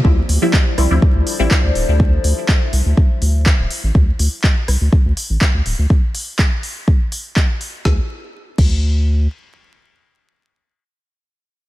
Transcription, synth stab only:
X:1
M:4/4
L:1/16
Q:"Swing 16ths" 1/4=123
K:Dm
V:1 name="Synth stab"
[F,G,CE]3 [F,G,CE] z2 [F,G,CE] [F,G,CE]4 [F,G,CE] z4 | z16 | z16 | z16 |
z16 | z16 |]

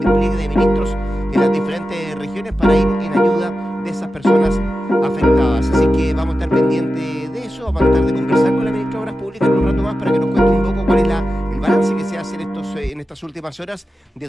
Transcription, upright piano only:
X:1
M:4/4
L:1/16
Q:"Swing 16ths" 1/4=93
K:Gm
V:1 name="Upright piano"
[G,,G,FB]3 [G,,G,FB]4- [G,,G,FB] [G,,G,FB]6 z2 | [G,,G,FB]3 [G,,G,FB]6 z [G,,G,FB]4 [G,,G,FB]2 | [C,G,EB]3 [C,G,EB]4- [C,G,EB] [C,G,EB]6 z2 | [C,G,EB]3 [C,G,EB]6 z [C,G,EB]4 [C,G,EB]2 |
[G,,G,FB]3 [G,,G,FB]4- [G,,G,FB] [G,,G,FB]6 z2 |]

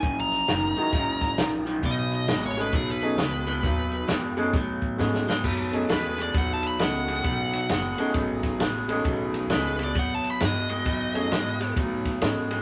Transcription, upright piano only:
X:1
M:4/4
L:1/8
Q:"Swing" 1/4=133
K:Bmix
V:1 name="Upright piano"
z3 [G,^A,DEF]3 z2 | z3 [A,B,CDG] z [A,B,CDG] z2 | z3 [A,B,CDG] z2 [A,B,CDG] z | z [A,B,CDG]3 z2 [A,B,CDG]2- |
[A,B,CDG] z2 [A,B,CDG]3 z [A,B,CDG]- | [A,B,CDG]2 [A,B,CDG] z4 z | z [A,B,CDG] z4 [B,CDGA]2 |]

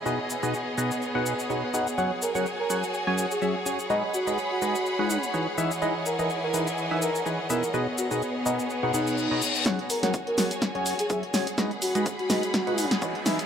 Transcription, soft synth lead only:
X:1
M:4/4
L:1/16
Q:"Swing 16ths" 1/4=125
K:G#m
V:1 name="Soft synth lead"
z16 | z2 A A z A z4 z G G z3 | z2 F z2 F6 z4 z | z2 A A z A z4 A z3 A z |
z2 F F z6 D3 z3 | z2 A A z A z4 z G G z3 | z2 F z2 F6 z4 z |]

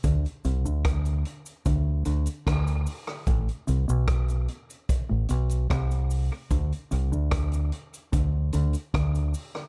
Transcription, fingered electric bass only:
X:1
M:4/4
L:1/16
Q:1/4=74
K:Am
V:1 name="Fingered electric bass" clef=bass
D,, z C,, D,,3 z2 D,,2 D,, z D,,2 z2 | A,,, z C,, B,,,3 z3 A,,, B,,,2 C,,3 z | D,, z C,, D,,3 z2 D,,2 D,, z D,,2 z2 |]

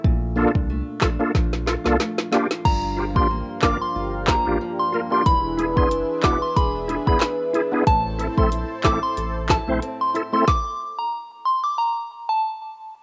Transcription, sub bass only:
X:1
M:4/4
L:1/16
Q:"Swing 16ths" 1/4=92
K:Gdor
V:1 name="Sub bass" clef=bass
B,,,3 C,,2 z B,,, z B,,,3 C,, z4 | G,,,3 A,,,2 z G,,, z G,,,3 A,,, z4 | E,,,3 ^F,,,2 z E,,, z E,,,3 F,,, z4 | A,,,3 B,,,2 z A,,, z A,,,3 B,,, z4 |
z16 |]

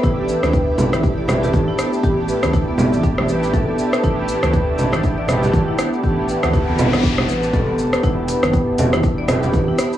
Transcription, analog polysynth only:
X:1
M:4/4
L:1/8
Q:"Swing 16ths" 1/4=120
K:Ador
V:1 name="Analog polysynth"
[A,DEG]4- [A,DEG] [A,DEG]3 | [A,DEG]4- [A,DEG] [A,DEG]3 | [A,DEG]4- [A,DEG] [A,DEG]3 | [A,DEG]4- [A,DEG] z3 |
[B,DEG]4- [B,DEG] [B,DEG]3 |]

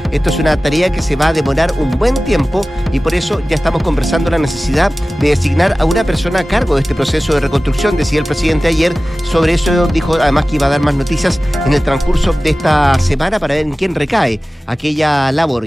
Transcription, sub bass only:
X:1
M:4/4
L:1/16
Q:"Swing 16ths" 1/4=128
K:Fm
V:1 name="Sub bass" clef=bass
F,,,2 z F,,,2 z2 F,,,3 C,, z2 F,,,2 z | F,,,2 z F,,,2 z2 F,,,3 C,, z2 F,,,2 z | F,,,2 z F,,,2 z2 F,,,3 C,, z2 F,,2 z | F,,,2 z F,,,2 z2 F,,,3 C,, z2 F,,,2 z |
F,,,2 z F,,,2 z2 F,,,3 C,, z2 F,,,2 z | F,,,2 z F,,,2 z2 F,,,3 C,, z2 F,,,2 z | F,,,2 z F,,,2 z2 F,,,3 C,, z2 F,,2 z |]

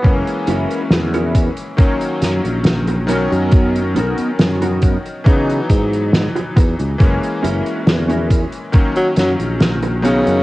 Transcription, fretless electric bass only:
X:1
M:4/4
L:1/16
Q:1/4=69
K:D#phr
V:1 name="Fretless electric bass" clef=bass
F,,, z F,,, z E,,3 z3 F,, A,,,3 B,,, F,,- | F,,2 B,,, z F,,3 z C, z G,,3 z E,, C,, | F,,, z F,,, z E,,3 z3 F,, A,,,3 B,,, F,, |]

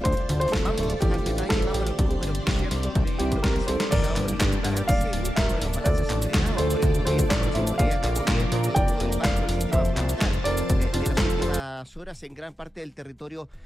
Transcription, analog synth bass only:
X:1
M:4/4
L:1/8
Q:1/4=124
K:Gdor
V:1 name="Analog synth bass" clef=bass
D,, D,, D,,, D,,, A,,, A,,, A,,, A,,, | C,, G,,, C,, C,, C,, C,, C,, C,, | G,,, G,,, G,, G,, D,,, D,,, D,,, D,,, | D,, A,,, D,, D,, D,, D,, A,,, A,,, |
B,,, B,,, B,, B,, F,,, F,,, F,,, F,,, | F,,, C,, F,,, F,,, F,,, F,,, F,,, F,,, |]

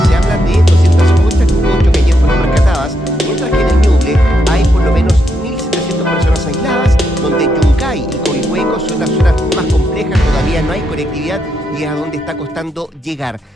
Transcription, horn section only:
X:1
M:4/4
L:1/16
Q:"Swing 16ths" 1/4=95
K:Em
V:1 name="Horn section"
[DFGe]2 z4 [DFGB] z3 [DFGB] z3 [DFGB] [EFAc] | z6 [EFAc] z3 [EFAc] z3 [EFAc] z | z6 [DEGB] z3 [DEGB] z3 [DEGB] [^DFAB] | z6 [^DFAB] z3 [DFAB] z3 [DFAB] z |
[DFGB]2 z12 z2 |]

